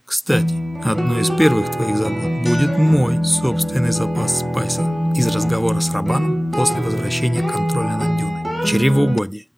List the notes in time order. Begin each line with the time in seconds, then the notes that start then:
0.31 E2 E4
0.75 D4
0.94 E3 F#4
1.30 G4
1.41 G#4
1.59 B2 D4
2.05 E4
2.22 E3 B3
2.45 D4
2.67 D4
2.86 E2 G#3
3.31 D4
3.51 E3
3.95 G#4
4.15 B2 D4
4.78 E3 G#4
5.22 D4
5.41 E2 G#4
6.06 E3 F#4
6.53 G#4
6.70 B2
6.75 E4
7.35 E3 G#4
7.79 D4
7.99 E2 G#4
8.45 B4
8.63 G#3
9.07 B3